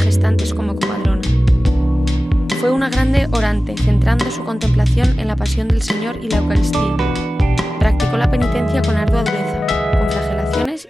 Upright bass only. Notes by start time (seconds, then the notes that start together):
Already playing: F#2
0.41 D#2
1.06 C#2
1.26 B1
1.67 C2
2.77 muted upright bass stroke
2.95 A1
3.79 B1
4.63 B1
5.05 C2
6.15 muted upright bass stroke
6.33 D2
6.75 C2
7.17 muted upright bass stroke
7.41 B1
7.83 C2
8.01 C3
8.43 E2
9.53 muted upright bass stroke
9.71 C#2
10.55 D#2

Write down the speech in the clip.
gestantes como comadrona. Fue una grande orante, centrando su contemplación en la pasión del Señor y la Eucaristía. Practicó la penitencia con ardua dureza, con flagelaciones